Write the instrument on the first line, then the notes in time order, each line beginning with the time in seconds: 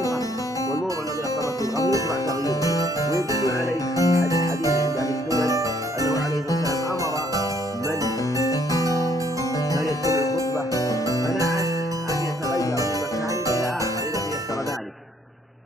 harpsichord
Already playing: A2 A4 A5
0.04 B3
0.21 A3
0.38 B3
0.55 C4
0.90 E4
1.07 D4
1.24 C4
1.41 B3
1.59 A3
1.76 C4
1.93 A2 E4 A4 C5
2.10 C3
2.27 G4
2.44 D3
2.62 E3 D4 A4 D5
2.79 E5
2.96 D3 F5
3.12 G5
3.29 C3 C4 E4 A5
3.46 B2
3.80 C3
3.96 F3 C4 F5
4.14 G5
4.30 E3 A5
4.48 G5
4.64 D3 D4 F4 F5
4.97 C3
5.31 B2 G4 E5
5.48 D5
5.65 A2 E5
5.82 F5
5.98 C3 A4 A5
6.15 D3
6.48 E3
6.65 C3 E4 B4 G5
6.99 C5 F5
7.16 E5
7.33 G2 G4 B4 E5
7.49 G5
7.83 A5
8.01 A2 A4 B5
8.18 B2
8.35 C3 A5
8.52 D3
8.69 E3 B3 G4 G5
8.86 F#5
9.20 G5
9.37 C3 C6
9.54 D3
9.70 E3 B5
9.87 D3
10.03 C3 C4 C5 A5
10.38 G5
10.72 B2 D4 F#5
10.89 A2
11.06 B2 E5
11.23 C3
11.40 E3 E4 B4 G5
11.57 A5
11.91 B5
12.08 D3 F#4 B4 G5
12.43 C3 G4
12.60 B2
12.77 G2 D4 G4 D5
12.94 B4
13.11 A2
13.29 C5
13.46 B2 B3 D5 E5
13.63 F#5
13.80 A2 E4 C5 G5
13.97 A5
14.14 G2 B4 B5
14.31 A4
14.49 A2
14.66 B4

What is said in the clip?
الغفلة والموضع الذي أصابته فيه الغفلة يشرع تغييره ويدل عليه حديث عند أهل السنن أنه عليه الصلاة والسلام أمر من كان يستمع الخطبة فنعس أن يتغير من مكان إلى آخر إذا تيسر ذلك